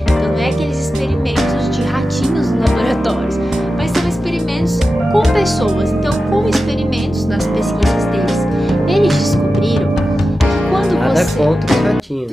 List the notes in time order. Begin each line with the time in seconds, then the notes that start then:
Already playing: A#3 D5
0.06 D#2 F3 G3 A#3 D#4 G4 C5 D5, kick, closed hi-hat
0.16 D5
0.30 C5
0.49 A#4, closed hi-hat
0.71 A#4
0.93 D2 G4, closed hi-hat
1.14 A#4
1.35 G1 G2 F3 B3 D4 F4 G4 D5, snare, clap, closed hi-hat
1.79 B4, closed hi-hat
2.22 B1 G4, closed hi-hat
2.44 F4
2.62 D#3 A#3 D#4
2.66 C2 C3 D#3 A#3 C4 G4 A#4 D5, kick, closed hi-hat
2.76 C5
2.85 D#4
3.07 F4, closed hi-hat
3.22 F#4
3.28 G4
3.52 A#1, closed hi-hat
3.95 snare, clap, closed hi-hat
4.36 A#4, closed hi-hat
4.79 G1 D#3 A#3 C5 D5, kick, closed hi-hat
5.00 F5
5.20 F3 G3 A3 C4 D#4
5.24 F1 D#4 F4 C5, kick, closed hi-hat
5.61 D5
5.65 D#5, closed hi-hat
6.10 F1 D#5, closed hi-hat
6.32 C5
6.51 C5, snare, clap, closed hi-hat
6.98 snare, closed hi-hat
7.39 A1 G3 A3 D#4 C5, closed hi-hat
7.61 D#5
7.80 A#1 A#2 D3 G#3 A#3 C4 D4, kick
7.85 F4 A#4, snare
8.06 D5
8.27 C5, snare
8.50 A#4
8.68 G1 C5, high tom
8.93 D5
9.11 clap, mid tom
9.33 mid tom
9.55 mid tom
9.76 floor tom
9.96 G#1, floor tom
10.19 floor tom
10.40 A#1 A#2 D3 F3 G#3 A#3 C4 D4 F4 A#4, kick, crash
10.83 closed hi-hat
11.26 G#1, closed hi-hat
11.68 B1 B2 D#3 F#3 A3 B3 C#4 D4 F#4 B4, snare, clap, closed hi-hat
11.77 D#4